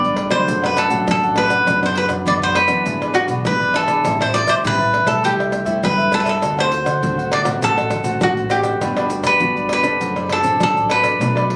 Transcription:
Already playing: G1 D3 G3 B3 D4 D5
0.04 G4 B4 D5, pandeiro, shaker
0.17 pandeiro, tamborim
0.30 D2 F#3 A3 D4 G4 B4 C5 D5, pandeiro, tamborim, shaker
0.47 F#1 F#2 D4 A4 D5 F#5, pandeiro, shaker, surdo
0.62 A4 B4 D5 F#5, pandeiro, tamborim, shaker
0.77 A4, pandeiro, tamborim, shaker
0.90 A1 F#3 A3 D4 A4 D5 F#5, pandeiro, shaker
1.07 A1 F#2 A4, pandeiro, tamborim, shaker, surdo
1.23 A4 D5 F#5, pandeiro, shaker
1.36 F#3 A3 D4 A4 B4, pandeiro, tamborim
1.50 A4 D5 F#5, pandeiro, tamborim, shaker
1.66 F#1 F#2 F#3 B3 D4 B4 D5 F#5, pandeiro, tamborim, shaker, surdo
1.82 F#3 B3 D4 B4 D5 F#5, pandeiro, tamborim, shaker
1.86 C5
1.94 B4, muted cavaquinho stroke, pandeiro
2.09 F#2 B4 D5 F#5, pandeiro, tamborim, shaker
2.26 F#1 F#2 F#3 B3 D4 B4 D5 F#5, pandeiro, shaker, surdo
2.42 B4 C5 D5 F#5, pandeiro, shaker
2.55 B4, pandeiro, tamborim
2.68 F#2 E3 B3 D4 B4 D5 F#5, pandeiro, tamborim, shaker
2.84 G#1 G#2 E4 G#4 B4 D5, pandeiro, shaker, surdo
3.01 G#4 B4 D5, pandeiro, tamborim, shaker
3.14 F#4, pandeiro, tamborim, shaker
3.27 B1 E3 B3 D4 G#4 B4 D5, pandeiro, shaker
3.45 G#1 G#2 B4, muted cavaquinho stroke, pandeiro, tamborim, shaker, surdo
3.60 G#4 B4 D5, pandeiro, shaker
3.73 E3 B3 D4 E4 G#4 A4 B4 D5, pandeiro, tamborim
3.87 G#4 B4 D5, pandeiro, tamborim, shaker
4.04 A1 A2 G3 C4 E4 G4 C5 E5 A5, pandeiro, tamborim, shaker, surdo
4.19 G3 C4 E4 C5 E5 A5, pandeiro, tamborim, shaker
4.33 D5, muted cavaquinho stroke, pandeiro, shaker
4.46 A2 C5 E5 A5, pandeiro, tamborim, shaker
4.63 A1 E3 G3 C4 E4 G4 B4 C5 E5 A5, pandeiro, shaker, surdo
4.79 C5 E5 A5, pandeiro, shaker
4.94 pandeiro, tamborim
5.05 B1 G3 A3 E4 A4 C5 E5 A5, pandeiro, tamborim, shaker
5.23 C2 C3 E4 G4 A4 C5 E5, pandeiro, shaker, surdo
5.39 A4 C5 E5, pandeiro, tamborim, shaker
5.52 pandeiro, tamborim, shaker
5.65 G2 G3 A3 E4 A4 C5 E5, pandeiro, shaker
5.83 G2 B4, muted cavaquinho stroke, pandeiro, tamborim, shaker, surdo
5.97 A4 C5 E5, pandeiro, shaker
6.10 G3 A3 E4 A4 C5, pandeiro, tamborim, shaker
6.14 A4
6.20 B4 E5
6.25 A4 C5, pandeiro, tamborim, shaker
6.29 A4
6.41 D2 D3 A3 C4 D4 F#4 A4 C5 F#5, pandeiro, tamborim, shaker, surdo
6.57 A3 C4 F#4 A4 C5 F#5, pandeiro, tamborim, shaker
6.70 muted cavaquinho stroke, pandeiro
6.85 D3 A4 C5 F#5, pandeiro, tamborim, shaker
7.01 D2 A2 A3 C4 D4 F#4 A4 C5 F#5, pandeiro, shaker, surdo
7.17 A4 C5 F#5, pandeiro, shaker
7.32 D5, pandeiro, tamborim
7.44 A1 A3 C4 F#4 A4 C5 F#5, pandeiro, tamborim, shaker
7.62 A1 D3 A3 C4 D4 F#4 A4 C5 F#5, pandeiro, shaker, surdo
7.77 A4 C5 F#5, pandeiro, tamborim, shaker
7.91 pandeiro, tamborim, shaker, surdo
8.04 A1 A3 C4 F#4 A4 C5 F#5, pandeiro, shaker
8.21 A1 A2 F#4, pandeiro, tamborim, shaker, surdo
8.37 A4 C5 F#5, pandeiro, shaker
8.50 A3 C4 D4 F#4 G4 A4 C5 F#5, pandeiro, tamborim, shaker
8.63 A4 C5 F#5, pandeiro, tamborim, shaker
8.81 G1 G3 B3 D4 F#4 G4 B4 D5, pandeiro, tamborim, shaker, surdo
8.96 B3 D4 F#4 G4 B4 D5, pandeiro, tamborim, shaker
9.09 muted cavaquinho stroke, pandeiro, shaker
9.23 G2 G4 B4 D5, pandeiro, tamborim, shaker
9.40 G1 D3 B3 D4 F#4 G4 B4 D5, pandeiro, shaker, surdo
9.56 G4 B4 D5, pandeiro, shaker
9.69 B4, pandeiro, tamborim
9.82 G1 C4 D4 G4 A4 B4 D5, pandeiro, tamborim, shaker
9.99 F#1 F#3 F#4 A4 C5 D5, pandeiro, shaker, surdo
10.16 A4 C5 D5, pandeiro, tamborim, shaker
10.29 A4, pandeiro, tamborim
10.43 A1 C4 D4 A4 C5 D5, pandeiro, shaker
10.60 A1 F#3 A4, muted cavaquinho stroke, pandeiro, tamborim, shaker, surdo
10.76 A4 C5 D5, pandeiro, shaker
10.89 C4 D4 F#4 A4 B4 C5 D5, pandeiro, tamborim
11.02 A4 C5 D5, pandeiro, tamborim, shaker
11.19 B1 B2 F#3 A3 D4 A4 B4 D5, pandeiro, tamborim, shaker, surdo
11.35 F#3 A3 D4 A4 B4 D5, pandeiro, tamborim, shaker
11.48 muted cavaquinho stroke, pandeiro

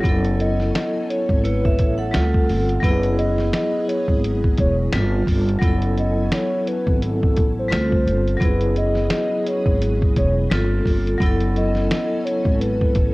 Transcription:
Already playing: A4
0.01 F#1 F#3 B3 G#5, kick
0.05 C#4 E4, closed hi-hat
0.09 A4
0.25 closed hi-hat
0.40 D#5, closed hi-hat
0.60 snare
0.75 D#5, finger snap, snare, closed hi-hat
1.10 C#5, closed hi-hat
1.29 G#1, kick
1.44 E4 B4 C#5, closed hi-hat
1.65 E5, kick
1.79 A1, kick, closed hi-hat
1.98 A4 F#5
2.11 D2 D3 G3 A3 C4 F4, finger snap, snare, closed hi-hat
2.16 A4
2.34 kick
2.49 G1, open hi-hat
2.69 closed hi-hat
2.80 F#1 F#3 B3 C#4 G#4 B4 D#5, kick, closed hi-hat
2.84 E4 B4
2.88 G#4
3.03 closed hi-hat
3.19 D#5, closed hi-hat
3.38 snare
3.53 D#5, finger snap, snare, closed hi-hat
3.88 C#5, closed hi-hat
4.08 G#1, kick
4.24 closed hi-hat
4.44 kick
4.57 E1 C#5, kick, closed hi-hat
4.92 G1 G3 A#3 C4 D4 F4 A4, finger snap, snare, closed hi-hat
4.96 F4 A4
5.27 G1, kick, open hi-hat
5.49 closed hi-hat
5.59 F#1 F#3 B3 C#4 E4 G#5, kick, closed hi-hat
5.64 E4 A4
5.82 closed hi-hat
5.98 D#5, closed hi-hat
6.32 C#5, finger snap, snare, closed hi-hat
6.67 B4, closed hi-hat
6.87 G#1, kick
7.02 A4, closed hi-hat
7.23 kick
7.37 A1, kick, closed hi-hat
7.59 C5
7.68 D2 D3 G3 A3 C4 F4, snare
7.73 A4, finger snap, closed hi-hat
7.92 kick
8.07 G1, closed hi-hat
8.28 closed hi-hat
8.37 F#3 B3, kick
8.41 F#1 F#3 C#4 E4 G#4 B4 D#5, closed hi-hat
8.45 G#4
8.61 closed hi-hat
8.76 D#5, closed hi-hat
8.95 snare
9.10 D#5, finger snap, snare, closed hi-hat
9.47 C#5, closed hi-hat
9.66 G#1, kick
9.82 closed hi-hat
10.02 kick
10.16 E1 C#5, kick, closed hi-hat
10.49 G1 G3 A#3 C4 D4 F4 A4, finger snap, snare, closed hi-hat
10.54 A4
10.86 G1, kick, open hi-hat
11.07 closed hi-hat
11.18 F#1 F#3 B3 C#4 G#5, kick, closed hi-hat
11.23 E4 A4
11.41 closed hi-hat
11.56 D#5, closed hi-hat
11.75 snare
11.90 D#5, finger snap, snare, closed hi-hat
12.25 C#5, closed hi-hat
12.45 G#1, kick
12.61 B4, closed hi-hat
12.81 kick
12.95 A1, kick, closed hi-hat

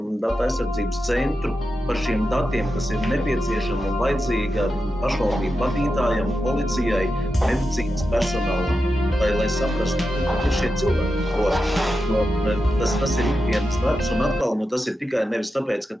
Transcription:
0.28 F1 C3 F3 G3 F4 G4
1.17 G4
1.61 D#4
2.05 F4
2.94 F4
3.37 F4
3.80 F1 C#3 F3 G#3 A#3 F4
4.70 G#4
5.13 D#4
5.58 F4
6.46 F4
6.91 F4
7.33 F1 C3 F3 G3 D#4 F4 G4, kick, floor tom, crash
8.01 floor tom
8.22 F4, snare
8.67 C2 D#4, floor tom
9.10 F1 D#4 F4 C5, kick
9.56 D#4
9.99 F4 C5, snare
10.21 floor tom
10.44 D#1, kick, floor tom
10.85 F1 C#3 G#3 A#3 D#4 F4, floor tom
10.90 A#4
11.54 F1, floor tom
11.76 F4 G#4, snare
12.20 G#1 D#4, floor tom
12.64 F4, kick
13.09 A#1 D#4
13.53 F4, snare
13.75 floor tom
13.97 D#1 C5, floor tom

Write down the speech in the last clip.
datu aizsardzības centru par šiem datiem, kas ir nepieciešama un vajadzīga pašvaldību vadītājiem, policijai, medicīnas personālam. Lai, lai saprastu, kur ir šie cilvēki. Jo, jo tas, tas ir ikdienas darbs, un atkal nu, tas ir tikai nevis tāpēc, ka